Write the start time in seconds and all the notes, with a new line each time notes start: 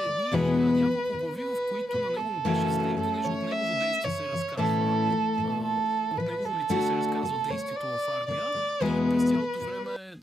Already playing: D5
0.06 D3 A3
0.32 E2 B2 E3 G#3 B3 G#4 B4
0.87 B2 E3
1.13 E2 B2 E3
1.38 B4
1.90 E2 B2 B4
1.95 E3
2.17 E2 B2 E3 A4
2.45 F#2 C#3 E3 A3 C#4 F#4
2.97 F#2 C#3 E3 A4
3.24 F#2 C#3 E3 C#5
3.52 E5
4.03 F#2 C#3 E3 C#5
4.31 F#2 C#3 E3
4.57 A2 E3 A3 C#4 E4 A4
5.12 E3
5.38 A2 E3
5.64 A4
6.17 A2 E3 B4
6.43 A2 E3 A4
6.70 D3 A3 D4 F#4
7.23 D3 A3 A4
7.50 D3 A3 C#5
7.76 D5
8.28 D3 A3 D5
8.54 D3 A3
8.81 E2 B2 E3 G#3 B3 G#4 B4
9.33 E2 B2 E3
9.60 E2 B2 E3
9.87 B4